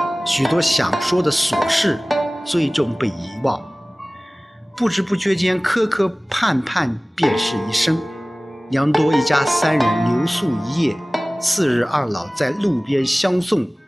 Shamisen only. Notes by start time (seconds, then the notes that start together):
Already playing: F4
0.45 E4
0.93 F4
1.25 E4
1.53 F4
1.62 E4
2.11 D4
7.23 A4
7.63 A#4
8.94 A4
9.13 A#4
9.33 A4
9.47 F4
9.62 E4
9.80 F4
11.14 E4